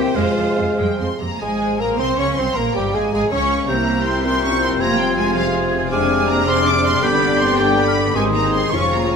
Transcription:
Already playing: harp G3 A#3 G4 C5, bassoon A#3, french horn section C4, cello section G4, clarinet C5, violin section C5 G5, flute G5, cor anglais G5
0.00 harp F3 G#3
0.07 harp F4
0.12 viola section G#3, harp C5, flute F5
0.16 double bass section F2, bassoon G#3, french horn section G#3, cello section F4, clarinet C5, cor anglais F5, violin section F5
0.37 double bass section F2, viola section F3
0.57 double bass section F2, viola section C3
0.77 double bass section F2, cello section G3, viola section G#3, violin section G5
0.98 double bass section F2, viola section F3, cello section C4, violin section C6
1.20 double bass section F2, viola section C3, cello section A#3, violin section A#5
1.40 double bass section G#1, harp F3, viola section G#3, cello section G#3, bassoon G#3, clarinet G#4, violin section G#4 G#5, cor anglais G#4, flute G#5
1.44 french horn section G#3
1.51 harp G#3
1.62 harp C5
1.71 harp G#4
1.79 double bass section A#1, viola section A#3, bassoon A#3, cello section A#3, french horn section A#3, violin section A#4 A#5, clarinet A#4, cor anglais A#4, harp F5, flute A#5
1.91 harp C6
1.99 double bass section C2, french horn section C4, viola section C4, bassoon C4, cello section C4, clarinet C5, violin section C5 C6, cor anglais C5, harp G#5, flute C6
2.16 double bass section C#2, bassoon C#4, cello section C#4, french horn section C#4, viola section C#4, harp G#4, violin section C#5 C#6, clarinet C#5, cor anglais C#5, flute C#6
2.28 harp C5
2.36 double bass section C2, viola section C4, cello section C4, french horn section C4, bassoon C4, harp F4, violin section C5 C6, clarinet C5, cor anglais C5, flute C6
2.47 harp G#3
2.54 double bass section A#1, harp F3, cello section A#3, viola section A#3, bassoon A#3, clarinet A#4, cor anglais A#4, violin section A#4 A#5, flute A#5
2.59 french horn section A#3
2.66 harp G#3
2.75 double bass section G1, cello section G3, viola section G3, bassoon G3, french horn section G3, clarinet G4, violin section G4 G5, cor anglais G4, harp A#4, flute G5
2.85 harp G#4
2.93 double bass section G#1, french horn section G#3, cello section G#3, bassoon G#3, viola section G#3, clarinet G#4, violin section G#4 G#5, cor anglais G#4, harp F5, flute G#5
3.04 harp A#5
3.12 double bass section G#1, cello section G#3, bassoon G#3, french horn section G#3, viola section G#3, clarinet G#4, violin section G#4 G#5, cor anglais G#4, flute G#5, harp G#5
3.22 harp F5
3.31 double bass section C#2, viola section C#4, bassoon C#4, cello section C#4, french horn section C#4, clarinet C#5, violin section C#5 C#6, cor anglais C#5, flute C#6
3.41 harp A#4
3.50 harp F4
3.60 harp G#3
3.68 double bass section C2, bassoon C3, harp C3, cello section A#3, viola section C4 E4, french horn section C4 E4, clarinet G4, violin section G4 C5 A#5, cor anglais A#4, flute G6
3.78 harp C4
3.88 harp E4
3.98 harp C5
4.06 cello section C4, harp G4, violin section C6
4.16 harp E5
4.24 bassoon A#2, cello section C4, clarinet G4, harp C6, violin section C6, flute G6
4.34 harp G4
4.43 cello section C#4, harp C5, violin section C#6
4.53 harp E4
4.62 harp G3, cello section C4, violin section C6
4.71 harp C4
4.80 double bass section F1, harp F2, bassoon C3, cello section A#3, french horn section F4, clarinet F4, viola section F4, violin section G#4 A#5, cor anglais C5, flute G#6
4.90 harp C3
4.99 cello section G3, harp F4, violin section G5
5.08 harp C5
5.18 cello section G#3, harp G#4, violin section G#5
5.27 harp F5
5.35 bassoon C3, cello section F3, clarinet G#4, cor anglais C5, violin section F5, harp C6, flute G#6
5.46 harp G#4
5.54 harp C5
5.63 harp F4
5.73 harp G#3
5.82 harp C3
5.90 harp F2, bassoon C3, cello section G#3, viola section C4 D4, french horn section C4 D4, clarinet G#4, violin section D5 G#5, cor anglais D5, flute F6
6.01 harp C3
6.10 harp G#4
6.19 harp D5
6.28 cello section A#3, harp C5, violin section A#5
6.38 harp G#5
6.46 bassoon C3, french horn section C4 D4, cello section C4, clarinet G#4, cor anglais D5, violin section C6, harp D6, flute F6
6.56 harp C5
6.65 cello section D4, violin section D6
6.74 harp G#4
6.84 harp C4, cello section C4, violin section C6
6.94 harp C3
7.01 double bass section G1, harp G2, bassoon D3, cello section B3, viola section B3, french horn section B3 D4, violin section G4 B5, clarinet G4, cor anglais D5, flute G6
7.12 harp D3
7.21 harp G4
7.30 harp D5
7.39 cello section C4, harp B4, violin section C6
7.49 harp G5
7.58 bassoon D3, cello section G3, french horn section B3 D4, clarinet G4, cor anglais D5, violin section G5, harp D6, flute G6
7.68 harp B4
7.77 cello section B3, harp D5, violin section B5
7.87 flute F6
7.97 harp B3
8.06 harp D3
8.14 double bass section G#1, harp G#2, bassoon D#3, cello section G#3, french horn section C4 D#4, viola section C4 D#4, violin section G#4 C5 G#5, clarinet G#4, cor anglais C5, flute D#6
8.24 harp D#3
8.33 cello section A#3, harp D#4, violin section A#5
8.43 harp C5
8.53 cello section C4, harp D#4, violin section C6
8.62 harp D#5
8.70 double bass section F1, harp F2, bassoon F3, viola section G#3 F4, cello section C#4, french horn section F4, clarinet G#4, violin section C#5 C#6, cor anglais C#5, flute C#6
8.74 french horn section C#4
8.82 harp F3
8.92 cello section A#3, harp C#4, violin section A#5
9.01 harp C#5
9.12 cello section G#3, harp G#4

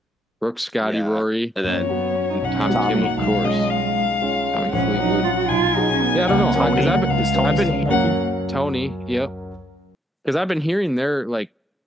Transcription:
1.64 grand piano F#2, cello A#3, violin C#5
1.90 grand piano F#3 C#4 F#4, cello B3
2.15 cello C#4
2.30 cello D#4
2.42 grand piano B1, cello C#4, violin F#5
2.68 grand piano F#3 D#4 F#4, cello B3
2.94 cello A#3
3.18 grand piano B1, cello G#3, violin F5
3.43 grand piano G#3 C#4 F4, violin D#5
3.71 violin F5
4.22 grand piano G#3 C#4 F4
4.73 grand piano A#1, cello C#4, violin F#5
4.98 grand piano F#3 C#4 F#4, cello D#4
5.24 cello F4
5.37 cello F#4
5.48 grand piano B1, cello F4, violin G#5
5.75 grand piano F#3 D#4 G#4, cello D#4
5.89 cello C#4
6.01 cello B3
6.28 grand piano C#2, cello A#3, violin F#5
6.54 grand piano F#3 C#4 A#4, cello C#4
6.68 cello B3
6.79 cello A#3
7.07 grand piano C#2, cello G#3, violin F5
7.35 grand piano F3 C#4 B4
7.89 grand piano F#2 F#3 C#4 A#4 C#5, cello A#3, violin F#5

